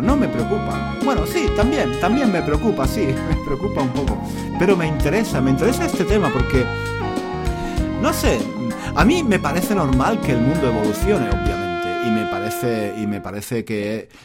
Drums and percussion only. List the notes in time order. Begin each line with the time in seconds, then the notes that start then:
0.09 kick, closed hi-hat
0.39 closed hi-hat
0.71 closed hi-hat
1.01 snare, closed hi-hat
1.18 kick
1.32 closed hi-hat
1.48 kick
1.62 kick, closed hi-hat
1.93 closed hi-hat
2.24 snare, closed hi-hat
2.54 kick, closed hi-hat
2.83 kick, closed hi-hat
3.16 closed hi-hat
3.32 kick
3.79 snare
3.95 snare
4.08 kick, closed hi-hat
4.38 closed hi-hat
4.70 snare, closed hi-hat
5.00 kick, closed hi-hat
5.30 closed hi-hat
5.63 closed hi-hat
5.92 snare, closed hi-hat
6.10 kick
6.24 closed hi-hat
6.40 kick
6.54 kick, closed hi-hat
6.85 closed hi-hat
7.16 snare, closed hi-hat
7.46 kick, closed hi-hat
7.76 kick, closed hi-hat
8.09 closed hi-hat
8.25 kick
8.39 snare, closed hi-hat
8.70 closed hi-hat
9.01 kick, closed hi-hat
9.31 closed hi-hat
9.62 snare, closed hi-hat
9.93 kick, closed hi-hat
10.22 closed hi-hat
10.55 closed hi-hat
10.84 snare, closed hi-hat
11.02 kick
11.16 closed hi-hat
11.32 kick
11.46 kick, crash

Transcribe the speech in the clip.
No me preocupa. Bueno, sí, también, también me preocupa, sí, me preocupa un poco. Pero me interesa, me interesa este tema porque... No sé, mm, a mí me parece normal que el mundo evolucione, obviamente, y me parece, y me parece que,